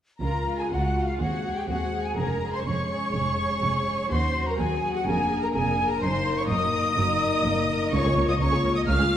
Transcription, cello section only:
0.21 C#2
0.71 C#2
1.19 D#2
1.69 D#2
2.17 F2
2.66 F2
3.15 F2
3.63 F2
4.12 D#2
4.58 D#2
5.07 F2
5.54 F2
6.02 F#2
6.50 F#2
6.97 F#2
7.44 F#2
7.92 C#2
8.05 C#2
8.16 C#2
8.29 C#2
8.40 C#2
8.52 C#2
8.65 C#2
8.88 C#2
9.00 C#2

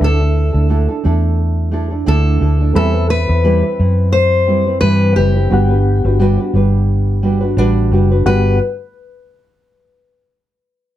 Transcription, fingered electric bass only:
0.01 D2
0.54 D2
1.05 E2
2.08 D2
2.41 D2
2.76 E2
3.29 E2
3.79 F#2
4.82 G2
5.17 F#1
5.52 G1
6.05 G1
6.54 G1
7.57 A1
7.91 F#1
8.26 G1

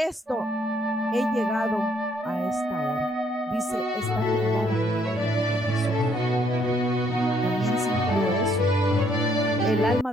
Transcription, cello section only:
4.20 A2
4.69 A2
5.17 A2
5.66 A2
6.14 B2
6.64 B2
7.13 B2
7.61 B2
8.10 G2
8.59 G2
9.08 A2
9.57 A2

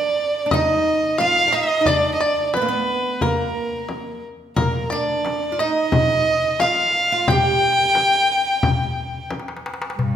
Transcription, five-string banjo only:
Already playing: D5
0.51 D#5
1.18 F5
1.52 D#5
1.86 D5
2.20 D5
2.54 B4
3.22 A#4
4.57 A#4
4.90 D5
5.59 D#5
6.60 F5
7.28 G5

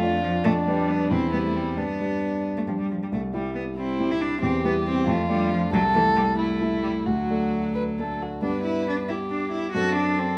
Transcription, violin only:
Already playing: F4
0.45 D4
1.11 E4
1.77 D4
3.77 E4
4.42 G4
5.07 F4
5.73 A4
6.39 E4
7.06 F#4
7.75 B4
7.99 A4
8.22 F#4
8.44 B4
9.10 G4
9.77 A4

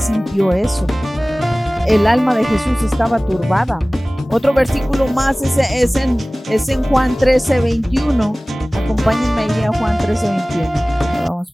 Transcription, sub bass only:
0.64 A#1
0.92 D2
1.16 A#1
1.29 A#1
1.42 A#2
1.79 D2
1.92 F2
2.68 A#1
2.93 D2
3.19 A#1
3.30 A#1
3.42 A#2
3.81 D2
3.94 F2
4.69 F1
4.93 A1
5.18 F1
5.31 F1
5.44 F2
5.83 A1
5.95 C2
6.71 F1
6.97 A1
7.22 F1
7.36 F1
7.48 F2
7.85 A1
7.97 C2
8.74 A#1
8.99 D2
9.23 A#1
9.36 A#1
9.49 A#2
9.87 D2
10.01 F2
10.76 A#1
11.02 D2

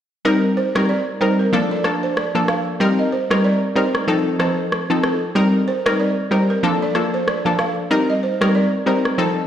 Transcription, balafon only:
0.25 A#4
0.57 C5
0.89 D5
1.21 C5
1.39 A#4
1.71 D5
2.03 C5
2.17 D5
2.49 F5
2.99 D#5
3.12 C5
3.44 D5
3.76 C5
4.40 C5
5.04 A4
5.36 A#4
5.68 C5
6.00 D5
6.32 C5
6.50 A#4
6.82 D5
7.14 C5
7.27 D5
7.59 F5
8.10 D#5
8.23 C5
8.55 D5
8.87 C5

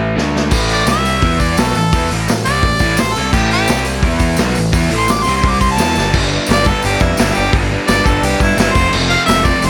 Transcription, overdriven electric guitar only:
Already playing: A2 E3 A3
0.16 D3 A3 D4
0.51 A2 E3 A3
0.87 C3 G3 C4
1.23 E3 B3 E4
1.58 B2 F#3 B3
1.76 A2 E3
1.94 E3 B3 E4
2.11 A2 E3 A3
2.29 A2 E3
2.46 C3 G3 C4
2.64 A2 E3
2.81 A2 E3 A3
2.99 A2 E3
3.16 C3 G3 C4
3.33 A2 E3 A3
3.69 C3 G3 C4
4.04 E3 B3 E4
4.38 B2 F#3 B3
4.56 A2 E3
4.72 E3 B3 E4
4.91 A2 E3 A3
5.08 A2 E3
5.25 C3 G3 C4
5.42 C3 G3 C4
5.77 E3 B3 E4
5.95 G2 D3 G3
6.11 G2 D3 G3
6.15 B3 D4
6.30 B3 D4
6.34 G3
6.47 D3 G3 B3
6.52 D4
6.65 B3 D4
6.69 G3
7.18 G2 D3 G3 B3 D4
7.35 G3 B3 D4
7.51 G2 D3 G3 B3
7.55 D4
7.70 G3 B3 D4
7.87 D3 G3 B3
7.91 D4
8.04 B3 D4
8.09 G3
8.56 G2 D3 G3 B3
8.60 D4
8.74 C3 F3 A3 C4
8.78 F2
8.91 F2 C3 F3 A3
8.95 C4
9.09 F3 A3 C4
9.26 C3 F3 A3 C4
9.45 A3 C4
9.49 F3

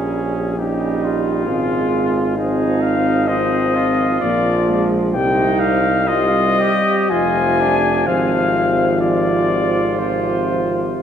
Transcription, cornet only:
Already playing: G#4
0.58 G4
1.05 F4
2.37 G#4
2.81 F5
3.27 D#5
4.21 D5
5.14 G5
5.60 F5
6.08 D#5
7.10 G#5
8.07 F5
9.02 D5
9.99 C5

